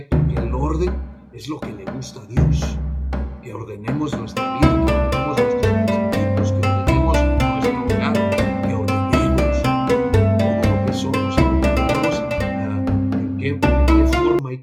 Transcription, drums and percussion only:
0.12 frame drum, darbuka dum
0.37 darbuka tek, frame drum
0.87 darbuka tek, frame drum
1.13 darbuka ka
1.62 darbuka tek, frame drum
1.87 darbuka tek, frame drum
2.37 frame drum, darbuka dum
2.62 darbuka tek, frame drum
3.13 darbuka tek, frame drum
3.38 darbuka ka
3.88 darbuka tek, frame drum
4.12 darbuka tek, frame drum
4.62 frame drum
4.87 frame drum
5.37 frame drum
6.12 frame drum
6.37 frame drum
6.87 frame drum
7.62 frame drum
8.39 frame drum
8.63 frame drum
9.13 frame drum
9.38 frame drum
9.87 frame drum
10.63 frame drum
10.88 frame drum
11.37 frame drum
11.63 frame drum
12.12 frame drum
12.87 frame drum
13.12 frame drum
13.63 frame drum
13.89 frame drum

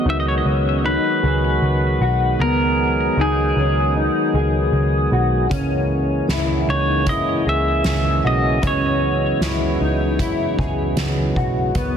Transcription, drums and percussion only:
5.51 kick, closed hi-hat
6.29 snare, closed hi-hat
7.07 kick, closed hi-hat
7.84 snare, closed hi-hat
8.63 kick, closed hi-hat
9.41 snare, closed hi-hat
10.19 kick, closed hi-hat
10.59 kick
10.97 snare, closed hi-hat
11.36 kick
11.75 kick, closed hi-hat

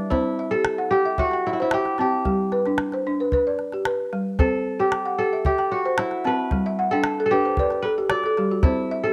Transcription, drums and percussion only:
0.11 calabash thump, calabash click
0.65 calabash click
1.18 calabash thump
1.31 calabash click
1.71 calabash click
1.86 calabash click
1.98 calabash click
2.25 calabash thump
2.52 calabash click
2.65 calabash click
2.78 calabash click
2.92 calabash click
3.32 calabash thump
3.59 calabash click
3.72 calabash click
3.85 calabash click
4.13 calabash click
4.39 calabash thump, calabash click
4.92 calabash click
5.45 calabash thump
5.58 calabash click
5.98 calabash click
6.11 calabash click
6.25 calabash click
6.51 calabash thump, calabash click
7.04 calabash click
7.57 calabash thump
7.71 calabash click
8.10 calabash click
8.24 calabash click
8.37 calabash click
8.63 calabash thump, calabash click

